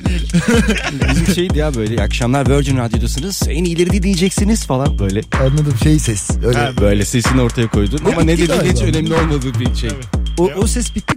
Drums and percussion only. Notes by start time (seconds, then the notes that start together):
0.06 kick, closed hi-hat
0.18 closed hi-hat, claves
0.30 closed hi-hat
0.42 closed hi-hat
0.54 kick, closed hi-hat
0.78 closed hi-hat, claves
1.02 kick, closed hi-hat
1.15 closed hi-hat, mid tom
1.26 closed hi-hat
1.38 closed hi-hat, claves
1.50 kick, closed hi-hat
1.74 closed hi-hat
1.86 closed hi-hat, mid tom
1.98 kick, closed hi-hat, claves
2.11 closed hi-hat
2.22 closed hi-hat
2.34 closed hi-hat
2.46 kick, closed hi-hat
2.58 closed hi-hat, claves
2.70 closed hi-hat, mid tom
2.94 kick, closed hi-hat
3.06 closed hi-hat
3.18 closed hi-hat, claves
3.30 closed hi-hat
3.42 kick, closed hi-hat
3.66 closed hi-hat
3.78 closed hi-hat, claves
3.90 kick, closed hi-hat
4.02 closed hi-hat
4.14 closed hi-hat
4.26 closed hi-hat, claves
4.38 kick, closed hi-hat
4.62 closed hi-hat
4.86 kick, closed hi-hat, claves
4.98 closed hi-hat, mid tom
5.10 closed hi-hat
5.22 closed hi-hat
5.34 kick, clap, closed hi-hat
5.46 claves
5.58 closed hi-hat
5.70 closed hi-hat, mid tom
5.82 kick, closed hi-hat
5.94 closed hi-hat
6.06 closed hi-hat, claves
6.18 closed hi-hat
6.30 kick, closed hi-hat
6.54 closed hi-hat
6.66 claves
6.78 kick, closed hi-hat
6.90 closed hi-hat
7.02 closed hi-hat
7.14 closed hi-hat
7.26 kick, clap, closed hi-hat, claves
7.50 closed hi-hat
7.62 closed hi-hat
7.74 kick, closed hi-hat
7.86 closed hi-hat, claves
7.98 closed hi-hat
8.10 closed hi-hat
8.22 kick, closed hi-hat
8.45 closed hi-hat, claves
8.69 kick, closed hi-hat
8.82 closed hi-hat, mid tom
8.94 closed hi-hat
9.06 closed hi-hat, claves
9.18 kick, clap, closed hi-hat
9.42 closed hi-hat
9.54 closed hi-hat, mid tom
9.66 kick, closed hi-hat, claves
9.78 closed hi-hat
9.90 closed hi-hat
10.02 closed hi-hat
10.13 kick, closed hi-hat
10.26 closed hi-hat, claves
10.37 closed hi-hat
10.62 kick, closed hi-hat
10.74 closed hi-hat
10.85 closed hi-hat, claves
10.98 closed hi-hat